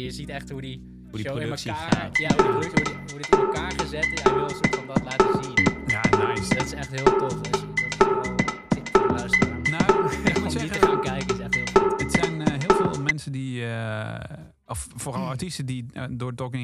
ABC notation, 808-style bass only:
X:1
M:4/4
L:1/16
Q:"Swing 16ths" 1/4=128
K:C#m
V:1 name="808-style bass" clef=bass
B,,,16 | F,,,2 z4 E,,,2 F,,,2 z4 C,,2- | C,,4- C,, z E,,,2 z6 z F,, | C,,2 z4 B,,,2 C,,2 z4 G,,,2- |
G,,,4- G,,, z B,,,2 z4 z E,, B,,,2 | E,,2 z4 C,,2 E,,2 z4 B,,,2- | B,,,4- B,,, z C,,2 z6 z E,,, |]